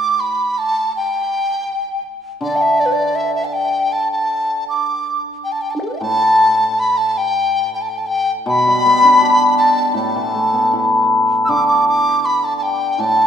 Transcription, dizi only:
0.00 0.21 D6 medium
0.20 0.60 B5 medium
0.58 0.95 A5 medium
0.96 2.03 G5 medium
2.43 2.57 D5 medium
2.56 2.63 G5 soft
2.61 2.81 E5 medium
2.80 2.87 D5 medium
2.86 2.94 B4 medium
2.93 3.17 D5 medium
3.16 3.34 E5 medium
3.35 3.46 E5 medium
3.45 3.54 A5 medium
3.53 3.94 G5 medium
3.92 4.11 A5 medium
4.12 4.64 A5 medium
4.69 5.22 D6 medium
5.44 5.53 G5 medium
5.52 5.63 A5 medium
5.62 5.72 G5 medium
5.70 5.75 A5 medium
5.76 5.78 D4 soft
5.76 5.82 G5 medium
5.82 5.84 G4 soft
5.82 5.89 A4 soft
5.89 5.93 B4 soft
5.93 5.96 D5 medium
5.93 5.99 E5 medium
5.99 6.02 G5 medium
5.99 6.81 A5 medium
6.79 6.99 B5 loud
6.97 7.19 A5 medium
7.17 7.73 G5 medium
7.74 7.83 G5 medium
7.82 7.91 A5 medium
7.89 7.99 G5 medium
7.98 8.08 A5 medium
8.07 8.30 G5 medium
8.49 9.55 B5 loud
9.58 9.93 A5 medium
9.96 11.07 A5 medium
11.45 11.51 E6 medium
11.49 11.67 D6 medium
11.68 11.86 D6 medium
11.88 12.27 D6 medium
12.25 12.46 B5 medium
12.44 12.56 A5 medium
12.58 12.64 A5 medium
12.63 13.02 G5 medium
13.00 13.27 A5 medium

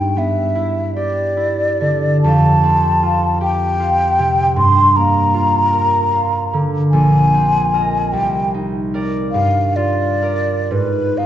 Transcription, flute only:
0.00 0.20 G5 medium
0.18 0.94 E5 soft
0.95 2.21 D5 medium
2.22 3.39 A5 medium
3.42 4.57 G5 medium
4.58 4.98 C6 medium
4.96 6.65 A#5 medium
6.91 8.14 G#5 medium
8.12 8.52 G5 medium
9.32 9.78 F5 medium
9.76 10.74 D5 medium
10.72 11.19 B4 medium
11.18 11.26 F5 medium

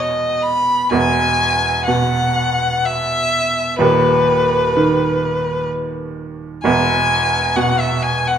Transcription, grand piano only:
0.00 0.87 E1 medium
0.00 0.87 E2 medium
0.00 0.91 B2 medium
0.91 3.76 E1 medium
0.91 3.76 E2 medium
1.88 3.80 B2 medium
3.79 6.60 D#1 medium
3.79 6.60 D#2 medium
4.77 6.65 D#3 medium
6.64 8.39 E1 medium
6.64 8.39 E2 medium
7.56 8.39 B2 medium

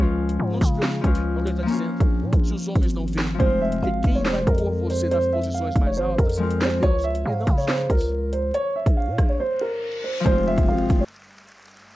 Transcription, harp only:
0.00 1.00 F3 medium
0.00 1.02 G#3 medium
0.00 1.05 C#4 medium
0.00 1.06 F4 medium
1.01 1.61 F3 medium
1.01 1.73 G#3 soft
1.01 1.70 C#4 soft
1.07 1.73 F4 medium
1.63 3.33 F3 medium
1.63 4.88 A#3 medium
1.70 3.48 C#4 medium
1.70 3.45 F4 medium
3.34 6.36 F3 medium
3.34 6.38 G#3 medium
3.42 6.41 C4 medium
3.42 6.39 F4 medium
6.37 6.88 F3 soft
6.37 6.88 G#3 soft
6.37 6.83 C4 soft
6.43 6.84 F4 medium
10.20 11.05 F3 medium
10.20 11.05 G#3 medium
10.28 11.05 C4 medium
10.28 11.05 F4 medium

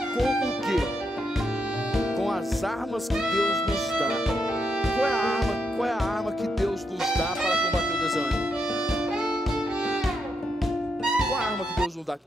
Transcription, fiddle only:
0.02 0.20 F5 medium
0.21 0.44 G5 medium
0.42 0.59 D5 medium
0.63 0.84 A#4 medium
0.82 1.02 D5 medium
1.00 1.20 G4 medium
1.18 1.41 F4 medium
1.40 2.50 G4 loud
3.12 3.68 E5 medium
3.71 3.88 D5 medium
3.91 4.12 E5 medium
4.10 4.31 D5 medium
4.29 4.49 A4 medium
4.48 6.16 G4 loud
6.99 7.35 G5 loud
7.39 7.74 E5 loud
7.76 8.50 E5 medium
8.53 9.08 D5 medium
9.10 9.47 A4 medium
9.48 9.66 A4 medium
9.68 10.23 G4 loud
11.04 11.23 B5 loud
11.21 11.42 A5 loud
11.41 11.59 E5 medium
11.60 11.78 A5 medium
11.79 11.87 B5 loud

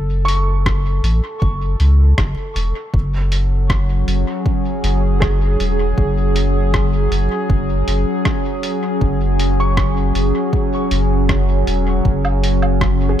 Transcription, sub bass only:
0.00 1.00 F#1 loud
1.03 1.21 A1 medium
1.42 1.75 F#1 loud
1.80 2.13 C#2 medium
2.18 2.35 F#1 medium
2.56 2.73 E1 loud
2.94 4.04 F#1 loud
4.07 4.25 F#1 medium
4.84 5.56 F#1 loud
5.60 5.93 E1 loud
5.98 7.08 F#1 loud
7.11 7.28 F#1 medium
7.49 7.83 F#1 loud
7.88 8.05 F#1 medium
9.01 10.12 F#1 loud
10.15 10.32 F#1 medium
10.91 11.64 F#1 loud
11.67 12.01 E1 loud
12.05 13.16 F#1 loud

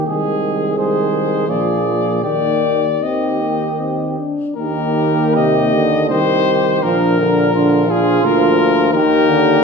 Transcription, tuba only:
0.07 1.45 C2 medium
1.49 2.26 A#1 soft
2.24 4.23 D#2 soft
4.57 6.12 D#2 medium
6.10 6.82 C2 medium
6.83 8.22 A#1 medium
8.23 8.95 D2 medium
8.94 9.63 D#2 medium

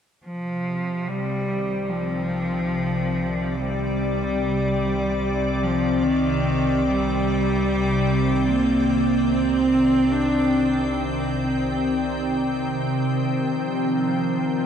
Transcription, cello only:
0.25 1.10 F3 medium
1.09 1.91 G3 medium
1.90 3.57 F3 medium
3.55 5.64 G3 medium
5.63 6.05 F3 medium
6.03 6.86 D#3 medium
6.87 8.49 G3 medium
8.48 9.33 A#3 medium
9.32 10.14 C4 medium
10.12 10.98 D4 medium

